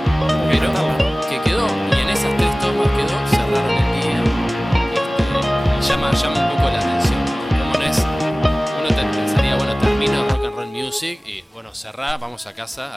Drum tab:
HH |--x---x---x---x-|--x---x---x---x-|--x---x---x---x-|--x---x---x---x-|
CP |----------------|----------------|----------------|----------------|
SD |----o-------o---|----o-------o---|----oo------o---|----oo------o---|
BD |o---o---o---o---|o---o---o---o---|o---o---o---o---|o---o---o---o---|

HH |--x---x---x---x-|--x---x---------|
CP |----------------|--------x-------|
SD |----o-------o---|----o-----------|
BD |o---o---o---o---|o---o---o-------|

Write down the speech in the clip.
Pero hay que pero cantarla, ¿no? Que quedó, y en esas tres tomas quedó, cerraron el día. Este, y llama, llama un poco la atención, ¿no? Como no es. Uno te- pensaría, bueno, termino rock and roll music y bueno, cerrá, vamos a casa